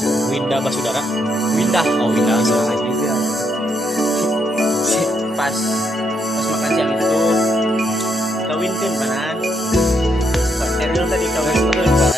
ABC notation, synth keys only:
X:1
M:4/4
L:1/8
Q:"Swing 16ths" 1/4=99
K:Dlyd
V:1 name="Synth keys"
[A,DFB]6 [A,DFd] [A,DFB] | [A,DFd]4- [A,DFd] [A,DFd]2 [A,DFe] | [A,EFc]6 [A,EFe] [A,EFc] | [A,EFe]4- [A,EFe] z3 |
[A,EFB]6 [A,EFc] [A,EFB] |]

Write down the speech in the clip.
Winda Basudara. Winda. Oh Winda penyemangat sorry. juga ya kan. pas pas makan siang itu dikawinkan panan Ceril tadi dikawinkan pak.